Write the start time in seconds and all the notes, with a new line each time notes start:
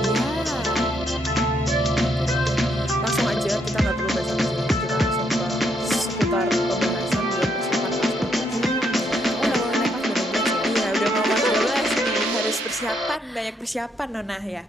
Already playing: D2 C3 F4 C5 D5 E5, riser
0.04 A4, cross-stick, closed hi-hat, shaker
0.16 snare, closed hi-hat, shaker
0.46 F4 C5 D5 E5, cross-stick, shaker
0.64 F4 A4 C5 D5 E5, closed hi-hat, shaker
0.76 A4, snare, closed hi-hat, shaker
1.06 F4 C5 D5 G5, shaker
1.25 A4, closed hi-hat, shaker
1.36 snare, closed hi-hat, shaker
1.67 F4 C5 D5 E5, shaker
1.85 closed hi-hat, shaker
1.97 snare, closed hi-hat, shaker
2.27 F4 C5 D5 E5, shaker
2.47 cross-stick, closed hi-hat, shaker
2.58 snare, closed hi-hat, shaker
2.88 G4, shaker
3.07 G4, closed hi-hat, shaker
3.10 closed hi-hat
3.13 closed hi-hat
3.15 snare, closed hi-hat
3.19 F4 C5 D5 E5, closed hi-hat, shaker
3.23 closed hi-hat
3.28 closed hi-hat
3.32 closed hi-hat
3.37 cross-stick
3.49 F4 C5 D5 E5, shaker
3.67 closed hi-hat, shaker
3.79 A4 C5, kick, snare, open hi-hat, shaker
3.98 C5, open hi-hat
4.09 F4 C5 D5 E5, snare, open hi-hat, shaker
4.27 open hi-hat, shaker
4.40 snare, open hi-hat, shaker
4.58 open hi-hat
4.70 F4 A4 C5 D5 E5, kick, snare, open hi-hat, shaker
4.89 A4, open hi-hat, shaker
5.00 A4, kick, snare, open hi-hat, shaker
5.19 open hi-hat
5.31 F4 C5 D5 E5, snare, open hi-hat, shaker
5.49 F4 C5 D5 E5, open hi-hat, shaker
5.61 snare, open hi-hat, shaker
5.80 open hi-hat
5.91 F4 C5 D5 G5, snare, open hi-hat, shaker
6.10 open hi-hat, shaker
6.22 F4, kick, snare, open hi-hat, shaker
6.40 open hi-hat
6.52 F4 C5 D5 E5, snare, open hi-hat, shaker
6.71 open hi-hat, shaker
6.82 snare, open hi-hat, shaker
7.01 open hi-hat
7.12 F4 G4 C5 D5 E5, kick, snare, open hi-hat, shaker
7.31 open hi-hat, shaker
7.43 kick, snare, open hi-hat, shaker
7.61 open hi-hat
7.73 F4 C5 D5 E5, snare, open hi-hat, shaker
7.91 F4 C5 D5 E5, open hi-hat, shaker
8.04 snare, open hi-hat, shaker
8.22 kick, open hi-hat
8.34 F4 C5 D5 G5, snare, open hi-hat, shaker
8.52 open hi-hat, shaker
8.64 C5, kick, snare, open hi-hat, shaker
8.83 C5, snare, open hi-hat
8.94 F4 C5 D5 E5, snare, open hi-hat, shaker
9.13 snare, open hi-hat, shaker
9.25 snare, open hi-hat, shaker
9.43 snare
9.54 F4 A4 C5 D5 E5, kick, snare, open hi-hat, shaker
9.74 A4, snare, open hi-hat, shaker
9.85 kick, snare, open hi-hat, shaker
10.05 snare, open hi-hat
10.15 F4 C5 D5 E5, snare, open hi-hat, shaker
10.34 F4 A4 C5 D5 E5, snare, open hi-hat, shaker
10.46 A4, snare, open hi-hat, shaker
10.65 snare, open hi-hat
10.76 F4 C5 D5 G5, snare, open hi-hat, shaker
10.95 A4, snare, open hi-hat, shaker
11.06 kick, snare, open hi-hat, noise sweep, shaker
11.16 snare
11.25 snare, open hi-hat
11.31 snare
11.37 F4 C5 D5 E5, snare, open hi-hat, shaker
11.46 snare
11.55 snare, open hi-hat, shaker
11.61 snare
11.67 open hi-hat, shaker
11.77 snare
11.86 snare, open hi-hat
11.92 snare
11.96 F4 C5 D5 E5, kick, snare, open hi-hat, shaker
12.07 snare
12.15 snare, open hi-hat, shaker
12.22 snare
12.89 F4 C5 D5 E5